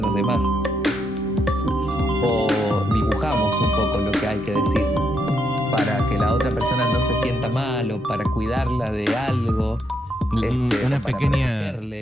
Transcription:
<<
  \new Staff \with { instrumentName = "Synth bell" } { \time 4/4 \key c \minor \tempo 4 = 146 b''8 c'''8 c'''2~ c'''8 d'''8 | c'''8 d'''8 c'''4. d'''8 ees'''4 | b''8 c'''8 d'''2 c'''4 | c'''8 d'''8 c'''4. d'''8 ees'''4 |
b''8 c'''8 c'''2~ c'''8 d'''8 | c'''8 d'''8 c'''4. d'''8 ees'''4 | b''8 c'''8 d'''2 c'''4 | }
  \new Staff \with { instrumentName = "Violin section" } { \time 4/4 \key c \minor r1 | r8 f''2~ f''8 r4 | ees''2 r4. d''8 | r8 f''2~ f''8 r4 |
ees''2 r2 | r1 | r1 | }
  \new Staff \with { instrumentName = "Ambient pad" } { \time 4/4 \key c \minor <g c' g'>1~ | <g c' g'>1~ | <g c' g'>1 | <c c' g'>1~ |
<c c' g'>1 | r1 | r1 | }
  \new Staff \with { instrumentName = "Synth keys" } { \time 4/4 \key c \minor <ees c' d' g'>1 | <d ees c' g'>1~ | <d ees c' g'>2. <ees c' d' g'>4 | <d ees c' g'>1~ |
<d ees c' g'>1 | r1 | r1 | }
  \new Staff \with { instrumentName = "808-style bass" } { \clef bass \time 4/4 \key c \minor c,16 r8 c,4~ c,16 c8~ c32 c,8~ c,32 c,16 c,8 | c,8 d,16 c,8 ees16 c,16 r8. g,8 c,16 c,8.~ | c,16 g,8 c,4.~ c,16 b,,8. c,16 c,8 | c,8 g16 c4 r8. c,8 ees,16 c,8 b,,16 |
c,16 r8 c,4~ c,16 r2 | c,8 d,16 c,8 ees16 c,16 r8. g,8 c,16 c,8.~ | c,16 g,8 c,4.~ c,16 b,,8. c,16 c,8 | }
  \new DrumStaff \with { instrumentName = "Drums" } \drummode { \time 4/4 hh8. hh16 r8 <hh ss>8 <hc hh sn>8. hh16 r16 hh16 <hho ss>8 | hh8. hh16 r8 hh8 <hc hh sn>8 hh8 r8 ss16 hh16 | hh8. hh16 r8 hh8 <hc hh sn>8. hh16 r16 hh16 <hho ss>8 | hh8. hh16 r8 hh8 <hc hh sn>8 hh8 r8 ss16 hh16 |
hh8. hh16 r8 <hh ss>8 r4 r4 | hh8. hh16 r8 hh8 <hc hh sn>8 hh8 r8. hh16 | hh8. hh16 r8 hh8 <hc hh sn>8. hh16 r16 hh16 <hho ss>8 | }
>>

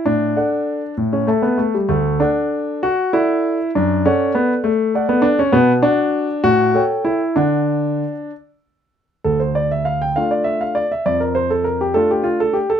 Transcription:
\new Staff \with { instrumentName = "Grand piano" } { \time 6/8 \key d \major \tempo 4. = 66 << { a,8 <a' d'' fis''>4 a,8 <a' e'' a''>4 | d,8 <a' d'' fis''>4. <a' d'' fis''>4 | fis,8 <a' d'' fis''>4. <a' d'' fis''>4 | b,8 <fis' d'' fis''>4 a,8 <a' cis'' g''>4 |
<d d'' fis''>4. r4. | \key d \minor d,4. <a d' f'>4. | f,4. <a d' f'>4. | } \\ { d'4. r16 cis'16 a16 b16 a16 g16 | a8 d'4 fis'8 e'4 | d'8 cis'8 b8 a8. b16 d'16 cis'16 | b8 d'4 fis'4 e'8 |
d'2~ d'8 r8 | a'16 c''16 d''16 e''16 f''16 g''16 f''16 d''16 e''16 f''16 d''16 e''16 | d''16 bes'16 c''16 a'16 bes'16 g'16 a'16 g'16 f'16 a'16 g'16 a'16 | } >> }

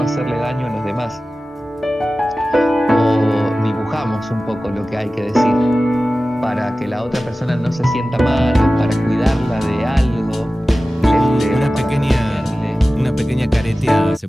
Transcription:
<<
  \new Staff \with { instrumentName = "Grand piano" } { \time 4/4 \key d \lydian \tempo 4 = 85 << { d4 r4. d''16 fis''16 gis''16 a''8. | a,4. r2 b,8~ | b,4 r2 \tuplet 3/2 { b''4 e''8 } | a,4. r2 d8~ |
d4 r2. | } \\ { <d' e' a'>4 r2 r8 <d' e' b'>8 | <cis' e' a'>4. r2 <b d' a'>8~ | <b d' a'>4 r2 r8 <b d' b'>8 | <c' cis' e' a'>4. r2 <d' e' a'>8~ |
<d' e' a'>4 r2 r8 <d' e' a'>8 | } >> }
  \new Staff \with { instrumentName = "Picked electric bass" } { \clef bass \time 4/4 \key d \lydian r1 | r1 | r1 | a,,4. e,8 a,,4 e,8 d,8~ |
d,4. a,,8 d,4 gis,,8 gis,,8 | }
  \new DrumStaff \with { instrumentName = "Drums" } \drummode { \time 4/4 r4 r4 r4 r4 | r4 r4 r4 r4 | r4 r4 sn8 tommh16 tommh16 toml8 tomfh16 tomfh16 | <hh bd>8 hh8 <hh bd sn>8 hh8 <hh bd>8 hh8 <hh bd sn>8 <hh bd>8 |
hh8 hh8 <hh bd sn>8 hh8 <hh bd>8 hh8 <hh bd sn>8 hh8 | }
>>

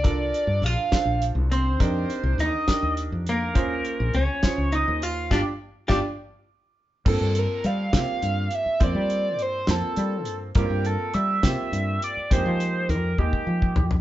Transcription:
<<
  \new Staff \with { instrumentName = "Analog synth lead" } { \time 6/8 \key g \phrygian \tempo 4. = 69 d''4 f''4 r8 c''8~ | c''4 ees''4 r8 bes'8~ | bes'4 des''4 ees''8 f''8 | d''8 r8 d''8 r4. |
a'8 bes'8 f''4. e''8 | d''4 c''8 a'4 r8 | g'8 a'8 e''4. d''8 | c''4 bes'8 g'4 r8 | }
  \new Staff \with { instrumentName = "Grand piano" } { \time 6/8 \key g \phrygian <d' f' a' bes'>4. <d' f' a' c''>4. | <d' ees' g' bes'>4. <d' ees' g' bes'>4. | <des' f' aes' c''>4. <des' f' aes' c''>4. | <d' f' g'>8 r8 <d' f' g'>8 r4. |
<bes c' f' a'>4. <bes c' f' g'>4. | <bes c' f' c''>4. <bes c' f' c''>4. | <bes c' f' bes'>4. <bes c' f' g'>4. | <aes bes ees' g'>4. <aes bes ees' g'>4. | }
  \new Staff \with { instrumentName = "Hollow-body jazz guitar" } { \time 6/8 \key g \phrygian d'4 f'4 r8 c'8~ | c'4 ees'4 r8 bes8~ | bes4 des'4 ees'8 f'8 | <d' f' g'>8 r8 <d' f' g'>8 r4. |
r2. | r2. | r2. | r2. | }
  \new Staff \with { instrumentName = "Fretless electric bass" } { \clef bass \time 6/8 \key g \phrygian c,8 r16 g,16 bes,,16 r8 bes,,8 c,8. | f,8 r16 c,16 ees,16 r8 ees,8 f,8. | ees,8 r16 bes,,16 des,16 r8 des,8 ees,8. | g,,16 r8. g,,16 r4. r16 |
g,16 g,8 r16 g8 c16 r16 g,8 r8 | f,16 g8. g,8 f,16 r16 g8 g,8 | g,16 g,8 r16 g8 c16 r16 g,8 r8 | f,16 f8. f,8 ees,16 r16 f8 f,8 | }
  \new DrumStaff \with { instrumentName = "Drums" } \drummode { \time 6/8 <hh bd>8 hh8 hh8 <hh bd sn>8 hh8 hh8 | <hh bd>8 hh8 hh8 <hh bd sn>8 hh8 hh8 | <hh bd>8 hh8 hh8 <hh bd sn>8 hh8 hh8 | <bd sn>4 <bd sn>8 r4. |
<cymc bd>8 hh8 hh8 <hh bd sn>8 hh8 hh8 | <hh bd>8 hh8 hh8 <hh sn>8 hh8 hh8 | <hh bd>8 hh8 hh8 <hh bd sn>8 hh8 hh8 | <hh bd>8 hh8 hh8 bd16 bd8 bd16 tomfh16 tomfh16 | }
>>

